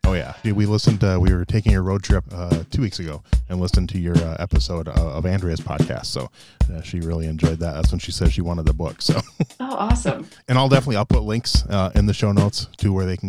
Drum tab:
CC |x---------------|----------------|----------------|----------------|
HH |-xxxxxxxxxxxxxxx|xxxxx-xxx-xxxxxx|xxxxxxxxxxxxxxxx|x-xxx-xxx-xxxxxx|
SD |----o-------o---|----o------oo---|----o------oo---|----o-------o---|
BD |o-----o-o-o-----|o-o---o-o-------|o-----o-o-o-----|o-----o-o-o-----|